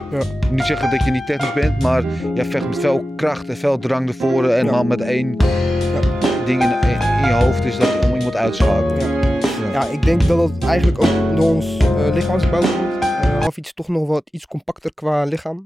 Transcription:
Already playing: F1 G#3 D#4 F4 G4 D#5
0.21 G1, closed hi-hat
0.43 kick
0.60 F5, closed hi-hat
0.83 G5
1.01 kick, closed hi-hat
1.40 F5, cross-stick, closed hi-hat
1.63 G#1, kick
1.81 E2, closed hi-hat
2.03 G#3 D#4 G4
2.20 F3 C#4 D#4
2.24 G#4
2.60 C4 E4 G4
2.75 C#4 F4 G#4
3.80 muted nylon-string guitar stroke
4.20 C#4 F4 G#4
4.61 F#3 A3 E4 G#4
5.40 F1 C3 G#3 D#4 F4 G4, kick, crash
5.44 C5
5.81 closed hi-hat
6.03 kick
6.21 G#3 D#4 G4, snare, closed hi-hat
6.61 G5, muted fingered electric bass stroke, closed hi-hat
6.83 A#1, kick
7.01 G#1 G#5, closed hi-hat
7.23 F5
7.40 F1 G3 D#4 F4 G4 A#4, kick, closed hi-hat
7.47 G#3
7.81 D#5, snare, closed hi-hat
8.03 kick
8.20 closed hi-hat
8.43 G#3 D#4 G4
8.60 D#2 F3 A#3 C#4 D#4 F4 G#4 C#5, kick, closed hi-hat
8.64 C#5
9.00 C#4 F4 G#4, closed hi-hat
9.23 kick
9.41 snare, closed hi-hat
9.81 muted fingered electric bass stroke, closed hi-hat
10.03 G2, kick
10.20 F2, muted nylon-string guitar stroke, kick, closed hi-hat
10.61 C#2 C#4 F4 G#4, closed hi-hat
10.84 kick
11.00 F#1 C#3 A3 E4 F#4 G#4 C#5, snare, closed hi-hat
11.41 closed hi-hat
11.80 F1 C3 G3 G#3 D#4 F4, kick, closed hi-hat
11.85 C5
12.21 closed hi-hat
12.43 kick
12.61 G#3 D#4 G4, snare, closed hi-hat
13.02 G5, muted fingered electric bass stroke, closed hi-hat
13.23 A#1, kick
13.41 G#1 G#5, closed hi-hat

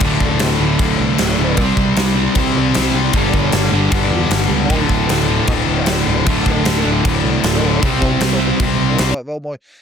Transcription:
0.00 D1 D2, kick, crash
0.04 A2 D3
0.20 D1, kick
0.39 D1, snare, crash
0.58 D1 D2 A2 D3
0.79 D1 D2 A2 D3, kick, crash
1.00 C2
1.18 D1, snare, crash
1.37 D1 D2 A2 D3
1.57 C2 C3 G3, kick, crash
1.61 C4
1.77 C2, kick
1.96 C2, snare, crash
2.16 C3 G3 C4
2.35 C2 C3 G3, kick, crash
2.39 C4
2.57 C2
2.74 C2, snare, crash
2.92 C2 C3 G3 C4
3.13 G1 G2 D3 G3, kick, crash
3.33 G1, kick
3.52 G1, snare, crash
3.72 G1 D3 G3
3.76 G2
3.92 G1 G2 D3 G3, kick, crash
4.10 E2
4.31 G1, snare, crash
4.48 C#2 G2 D3 G3
4.68 D1 D2 A2 D3, kick, crash
4.89 D1, kick
5.09 D1, snare, crash
5.28 D2 A2 D3
5.46 D1 D2 A2, kick, crash
5.50 D3
5.68 D1
5.86 D1, snare, crash
6.05 D1 A2 D3
6.09 D2
6.26 D1 D2 A2 D3, kick, crash
6.46 D1, kick
6.65 D1, snare, crash
6.84 D1 D2 A2 D3
7.05 D1 D2 A2, kick, crash
7.09 D3
7.24 C2
7.43 D1, snare, crash
7.60 D1 D2 A2 D3
7.82 C2 C3 G3 C4, kick, crash
8.02 C2, kick
8.21 C2, snare, crash
8.39 C3 G3 C4
8.60 C2 C3 G3, kick, crash
8.64 C4
8.79 C2
8.98 C2, snare, crash

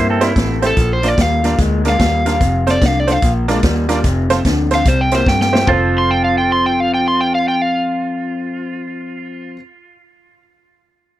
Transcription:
Already playing: G2 C3 A#3 E4
0.10 C4 A4
0.21 C3 A#3 C4 E4 G4 C5, snare, closed hi-hat
0.35 A1 C3 A3, kick, snare, closed hi-hat
0.62 C3 A3 C4 E4 G4 C5, snare, closed hi-hat
0.66 A4
0.77 A#1 A#2 F3, kick, snare, closed hi-hat
0.93 C5
1.02 A#2 F3 D4 F4 A#4 D5, snare, closed hi-hat
1.08 D5
1.17 D#2 A#2 G3, kick, snare, closed hi-hat
1.21 F5
1.43 A#2 G3 D4 F4 A#4 D5, snare, closed hi-hat
1.58 D2 A#2 G#3, kick, snare, closed hi-hat
1.84 A#2 G#3 D4 F4 A#4 D5, snare, closed hi-hat
1.89 F5
1.99 D#2 A#2 G3, kick, snare, closed hi-hat
2.25 A#2 G3 D4 F4 A#4 F5, snare, closed hi-hat
2.40 F1 F2 C3, kick, snare, closed hi-hat
2.66 F2 C3 C4 F4 A4 C5, snare, closed hi-hat
2.71 D5
2.81 C2 F2 D3, kick, snare, closed hi-hat
2.86 F5
3.00 D5
3.07 F2 D3 C4 F4 A4 C5, snare, closed hi-hat
3.12 F5
3.22 A#1 A#2 F3, kick, snare, closed hi-hat
3.48 A#2 G#3 D4 F4 A#4 D5, snare, closed hi-hat
3.63 D#2 A#2 G3, kick, snare, closed hi-hat
3.89 A#2 G3 D4 F4 A#4 D5, snare, closed hi-hat
4.04 F1 F2 C3, kick, snare, closed hi-hat
4.30 F2 C3 C4 F4 A4 C5, snare, closed hi-hat
4.45 D2 F2 D3, kick, snare, closed hi-hat
4.71 F2 D3 C4 F4 A4 C5, snare, closed hi-hat
4.75 F5
4.85 C2 C3 G3 C5, kick, snare, closed hi-hat
5.01 G5
5.11 C3 A#3 C4 E4 G4 C5, snare, closed hi-hat
5.26 G2 C3 A3 G5, kick, snare
5.41 G5, snare
5.53 C3 A3 C4 E4 G4 C5, snare
5.66 F1 F3 C4 F4 A4, kick, floor tom
5.70 A4 C5
5.98 C6
6.11 G5
6.24 F5
6.38 G5
6.52 C6
6.66 G5
6.80 F5
6.94 G5
7.08 C6
7.21 G5
7.35 F5
7.48 G5
7.62 F5

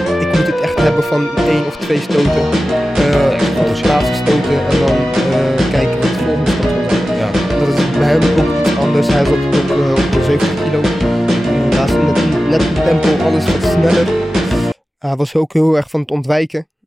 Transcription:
Already playing: F3 C4 D#4 A4 D#5 F5 A5 C6
0.05 F2 C4 F4 A4 D5, closed hi-hat
0.33 A1 C5, kick, snare, clap, closed hi-hat
0.49 F3 A#3 D4 A#4 B4 D5 A#5 D6
0.76 A#1 A#2 D4 F4 A#4 D5 F5, kick, snare, crash
1.37 A#1 D4 F4 A#4 D5 F5, kick, snare, crash
1.81 snare
1.95 snare
2.10 snare
2.17 snare
2.24 D#2 D#3 F#3 A#3 D#4 F#4 A#4 D#5, kick, crash
2.52 D#4 G#4, snare, clap, ride
2.68 B1 A#3 D#4 F#4 D#5, ride
2.96 kick, snare, clap, ride
3.11 A#1 A#3 D#4 F#4 G#4 D5, kick, ride
3.39 D2 A#4, snare, clap, ride
3.54 G#1 A#3 D#4 F#4 A#4 D#5, ride
3.83 A#1 D#4 F#4 B4, kick, snare, clap, ride
3.99 B1 B2 F#3 B3 D#4 F#4 B4 D#5, kick, ride
4.27 A#4, snare, clap, ride
4.42 F#1 B3 D#4 F#4 G#4 A#4, ride
4.70 A#4, kick, snare, clap, ride
4.85 G#1 B3 D#4 F#4 B4 D#5, kick, ride
5.14 A#1, snare, clap, ride
5.30 G#1 B3 D#4 F#4 G#4 D#5, ride
5.59 A#1, kick, snare, clap, ride
5.73 B1 B2 G#3 B3 D#4 G#4 A#4 B4 D#5, kick, ride
6.02 B3 D#4 G#4, snare, clap, ride
6.18 D#2 B3 D#4 G#4 B4, ride
6.47 kick, snare, clap, ride
6.61 A#1 B3 D#4 G#4 D5, kick, ride
6.89 B1 A#4, snare, clap, ride
7.05 A#1 B3 D#4 G#4 A#4 D#5, ride
7.34 F4 A#4 D5, kick, snare, clap, ride
7.49 A#1 A#2 F3 A#3 C#4 D4 F4 A#4 D5, kick, ride
7.55 D4
7.77 A#4, snare, clap, ride
7.93 D2 A#3 D4 F4 G#4 D5, ride
8.20 F2 A#4, kick, snare, clap, ride
8.35 D#2 A#3 D4 F4 A#4 D5, kick, ride
8.65 D2, snare, clap, ride
8.80 A#1 A#3 D4 F4 A#4 D5, ride
9.09 B1, kick, snare, clap, ride
9.23 C#2 C#3 F3 G#3 C#4 F4 G#4 C#5, kick, ride
9.52 C#4 G4, snare, clap, ride
9.68 G#1 G#3 C#4 F4 C#5, ride
9.97 kick, snare, clap, ride
10.12 F1 D#3 A3 C4 D#4 F4 G4 C5, kick, ride
10.40 G1 A4, snare, clap, ride
10.56 G1 A3 D#4 F4 A4, ride
10.83 A1 D4 F4 A#4, kick, snare, clap, ride
11.00 A#1 A#2 D3 F3 A#3 D4 F4 D5, kick, ride
11.27 G#4, snare, clap, ride
11.44 D2 A#3 D4 F4 F#4 D5, ride
11.72 G#4, kick, snare, clap, ride
11.88 F2 A#3 D4 F4 A#4, kick, ride
12.16 D#2, snare, clap, ride
12.31 B1 A#3 D4 F4 G#4 D5, ride
12.59 D2, kick, snare, clap, ride
12.75 D#2 D#3 F#3 A#3 D#4 F#4 A#4 D#5, kick, ride
13.04 D#4 G#4, snare, clap, ride
13.18 F#2 A#3 D#4 F#4 F5, ride
13.47 kick, snare, clap, ride
13.62 F2 D#3 G3 A3 C4 D#4 F4 G4 D#5, kick, ride
13.90 A4, snare, clap, ride
14.06 G1 A3 F4 G4 A4, ride
14.35 A1 D4 F4 A#4, kick, snare, clap, ride
14.50 A#1 A#2 C#3 F3 A#3 D4 F4 D5, kick, ride
14.57 D3

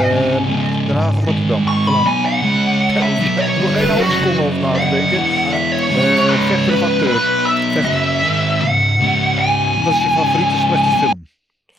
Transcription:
0.10 C#2 G#2 C#3
0.49 C#2 G#2 C#3
0.89 C#2 G#2
1.27 G#2 D#3 G#3
1.68 C#6
1.87 B5
2.04 B2 F#3 B3 G#5
2.25 F#5
2.42 C#3 G#3 C#4
3.02 E5
3.19 B2 F#3 B3
3.41 C#5
3.58 G2 D3 G3
3.81 B4
3.96 F#2 C#3 F#3 F#4
4.75 F#5
5.13 E2 B2 E3
5.53 E5
5.72 C#5
5.91 C#2 G#2 C#3
6.29 B4 C#5
6.68 C#2 G#2 C#3
7.07 B2 F#3 B3 B4
7.45 E5
7.84 F#2 C#3 F#3 E5
8.23 G#2 D#3 G#3
8.61 C#2 G#2 F#5
9.00 C#2 G#2 C#3
9.39 G#5
9.78 E2 B2 E3
10.16 C#2 G#2 C#3
10.94 B2 F#3 B3

